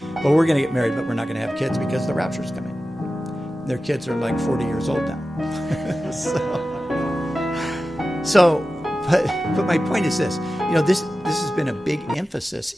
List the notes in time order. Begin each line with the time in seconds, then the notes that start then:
Already playing: G#2 D#3 F#3 B3 F#4 F#5
0.16 F#5
0.21 F#4
0.81 C#5
0.85 C#4
1.47 D#4 D#5
1.69 G#2 B2 D#3 F#3
2.99 D#3 G#3
4.08 A#3 A#4
4.29 D#2 D#3 G3 C#4
4.95 C#4 C#5
5.37 D#3 D#4 D#5
6.25 B3 B4
6.89 C#2 C#3 E3 B3 C#4 C#5
7.35 E4 E5
7.98 D#3 G#3 C#4 F#4 F#5
8.84 G#4 G#5
9.29 F#4 F#5
9.44 G#2 D#3
9.52 F#3 B3
9.94 F#4 F#5
10.59 G#4 G#5
11.25 G#4 G#5
12.07 A#2 E3 G#3 A#4 A#5